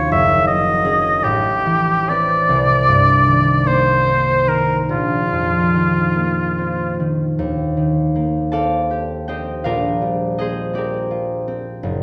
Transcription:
Already playing: D#2 F#3 C#4 D#4 F4 C#5
0.11 F#1 E5
0.47 F#3 D#5
0.85 C#4 G#4
1.23 A1 G4
1.66 E3
2.09 C4 B4 D5
2.49 C2
2.88 G2
3.27 D#3
3.65 A#3 C5
4.06 C4
4.46 D#3 A#4
4.89 A#1 F4
5.33 F2
5.74 D#3
6.15 A#3
6.58 C4
7.00 D#3
7.39 D#2
7.77 D#3
8.16 A#3
8.52 C4 A4 D5 F5 A5
8.91 G4
9.28 C4 G4 C5 D#5 G5
9.64 A#1 F4 A#4 D5 F5
10.02 G3
10.38 A#3 G#4 C5 D#5
10.73 C4 G4 D5
10.78 A#4
11.11 F4
11.48 C4
11.83 F#1

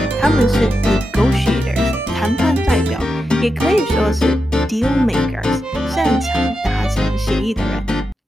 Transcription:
Already playing: G#1 D5
0.10 C5
0.22 G1 D3 F3 A#3 D4 G4 A#4
0.41 B4
0.53 D3 F3 A#3 D4 G4 C5
0.71 D5
0.83 D3 F3 A#3 D4 G4 E5
1.01 D#5
1.14 C2 C3 G3 A#3 E4 G4 D5
1.32 G4
1.46 C3 G3 A#3 E4 G4 A#4
1.62 D5
1.76 C3 G3 A#3 E4 G4 E5
1.93 D5
2.06 F2 F3 C4 E4 A4 C5
2.25 A4
2.36 F2 F3 C4 E4 F4 A4
2.56 G4
2.67 E2 F3 C4 E4 A4
2.86 E4
2.98 D#2 D#3 A#3 C#4 G4 A#4
3.30 D#3 A#3 C#4 G4 A#4
3.60 D#3 A#3 C#4 G4 A#4
3.78 A#4
3.89 D2 D3 F3 C4 D4 A4
4.21 D3 F3 C4 D4 A4
4.52 D3 F3 C4 D4 A4
4.81 A1 D3 F3 C4 D4 A4
5.13 D3 F3 C4 D4 A4
5.43 D3 F3 C4 D4 A4
5.63 C5
5.72 D2 D3 F3 C4 D4 A4 D5
5.93 G5
6.04 D3 F3 C4 D4 A4
6.23 F5
6.34 D3 F3 C4 D4 A4
6.53 F5
6.64 G#1 D#3 F#3 C4 D#4 G#4 F#5
6.84 D5
6.96 D#3 F#3 C4 D#4 G#4 C5
7.27 D#3 F#3 C4 D#4 G#4
7.56 G1 D3 F3 A#3 D4 G4
7.88 D3 F3 A#3 D4 G4

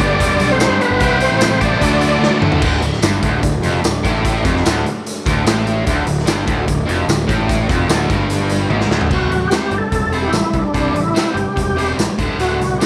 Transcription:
Already playing: G1 G2 D3 G3 B3 D4 G4 B5
0.00 G2 D3 G3 B3 D4 G4 D5
0.20 E1, kick, closed hi-hat
0.39 B1, closed hi-hat
0.49 C4 C5
0.60 G2 D3 G3 B3 D4 G4, snare, closed hi-hat, tambourine
0.70 G2
0.80 B3 B4, closed hi-hat
0.91 G1
1.00 C2 C3 G3 C4 E4 G4 C5, kick, closed hi-hat
1.20 C4 C5, closed hi-hat
1.30 A1
1.41 snare, closed hi-hat, tambourine
1.49 A1
1.61 C3 G3 C4 D4 E4 G4 C5 D5, kick, closed hi-hat
1.81 D2 A2 D3 A3 D4 F#4 D5, kick, closed hi-hat
2.01 closed hi-hat
2.19 D2, snare
2.40 D2 A2 D3 A3 F#4, mid tom
2.52 floor tom
2.61 D1 D2 A3 D4 F#4 D5, kick, crash
2.81 D1 D2, closed hi-hat
2.93 snare
3.02 G1 G2, snare, closed hi-hat, tambourine
3.22 D1 D2, kick, closed hi-hat
3.42 D1 D2, kick, closed hi-hat
3.63 F1 F2, closed hi-hat
3.82 D1 D2, snare, closed hi-hat, tambourine
4.04 A1 A2, kick, closed hi-hat
4.25 kick, closed hi-hat
4.44 F1 F2, kick, closed hi-hat
4.56 snare
4.65 D1 D2, snare, closed hi-hat, tambourine
4.86 closed hi-hat
5.07 closed hi-hat
5.26 D1 D2, kick, closed hi-hat
5.45 A1 A2, snare, closed hi-hat, tambourine
5.67 closed hi-hat
5.86 D1 D2 A3 D4 F#4 D5, kick, closed hi-hat
6.06 D1 D2, closed hi-hat
6.19 snare
6.27 G1 G2, snare, closed hi-hat, tambourine
6.46 D1 D2, kick, closed hi-hat
6.66 D1 D2, kick, closed hi-hat
6.87 F1 F2, closed hi-hat
7.06 D1 D2, snare, closed hi-hat, tambourine
7.27 A1 A2, kick, closed hi-hat
7.49 kick, closed hi-hat
7.69 F1 F2, kick, closed hi-hat
7.87 D1 D2, snare, closed hi-hat, tambourine
8.09 G1 G2, kick, closed hi-hat
8.30 closed hi-hat
8.50 closed hi-hat
8.69 G#1 G#2, high tom
8.81 snare
8.89 D1 D2, snare
9.01 floor tom
9.10 C2 C3 G3 C4 F#4, kick, crash
9.29 A1 C3 G3, closed hi-hat
9.48 C3 G4, closed hi-hat, tambourine
9.52 G3 C4, snare
9.71 G1 C3 G3, closed hi-hat
9.78 A4
9.92 E1 C3 G3, kick, closed hi-hat
10.12 C3 G3 C4, closed hi-hat
10.22 G4
10.28 E4
10.32 A1 C3 G3, snare, closed hi-hat, tambourine
10.53 C2 C3 G3, kick, closed hi-hat
10.59 D4
10.74 C2 C3 G3 C4, kick, closed hi-hat
10.94 A1 C3 G3, closed hi-hat
11.01 E4
11.14 C3 G3 C4, snare, closed hi-hat, tambourine
11.34 G1 C3 G3 G4, closed hi-hat
11.56 E1 C3 G3, kick, closed hi-hat
11.76 C3 G3 C4, closed hi-hat
11.96 A1 C3 G3, snare, closed hi-hat, tambourine
12.18 D1 D2 A2 D3, kick, closed hi-hat
12.39 D1 D2 A2 D3 F#4, closed hi-hat
12.59 C2 D2 A2, closed hi-hat
12.79 D2 A2 D3 G4, snare, closed hi-hat, tambourine

